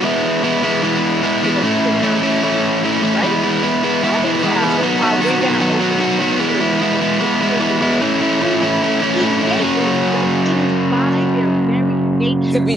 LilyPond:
\new Staff \with { instrumentName = "Overdriven electric guitar" } { \time 4/4 \key e \lydian \tempo 4 = 150 <e gis b e'>4 <e gis b e'>8 <e gis b e'>8 <e gis b e'>4 <e gis b e'>8 <e gis b e'>8 | <a, e a cis' e'>4 <a, e a cis' e'>8 <a, e a cis' e'>8 <a, e a cis' e'>4 <a, e a cis' e'>8 <a, e a cis' e'>8 | <e gis b e'>8 <e gis b e'>8 <e gis b e'>8 <e gis b e'>8 <e gis b e'>8 <e gis b e'>8 <e gis b e'>8 <e gis b e'>8 | <dis fis b fis'>8 <dis fis b fis'>8 <dis fis b fis'>8 <dis fis b fis'>8 <dis fis b fis'>8 <dis fis b fis'>8 <dis fis b fis'>8 <dis fis b fis'>8 |
<e gis b e'>8 <e gis b e'>8 <e gis b e'>8 <e gis b e'>8 <e gis b e'>8 <e gis b e'>8 <e gis b e'>8 <e gis b e'>8 | <a, e a cis' e'>8 <a, e a cis' e'>8 <a, e a cis' e'>8 <a, e a cis' e'>8 <a, e a cis' e'>8 <a, e a cis' e'>8 <a, e a cis' e'>8 <a, e a cis' e'>8 | <fis, cis fis ais cis' fis'>1~ | <fis, cis fis ais cis' fis'>1 | }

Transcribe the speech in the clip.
up a restaurant to go sit Mhm. down and eat in, right? How the you hell are we school? gonna open up a school and put kids in there who innately, like it is by their very nature, To be